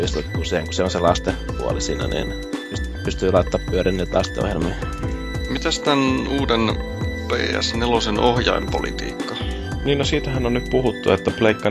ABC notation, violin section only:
X:1
M:4/4
L:1/8
Q:1/4=144
K:Gmix
V:1 name="Violin section"
b'4 a'2 g' e' | b'4 a'2 g' g' | b'4 a'2 g' e' | b'4 a'2 g' g' |
b'4 a'2 g' e' | b'4 a'2 g' g' | b'4 a'2 g' e' |]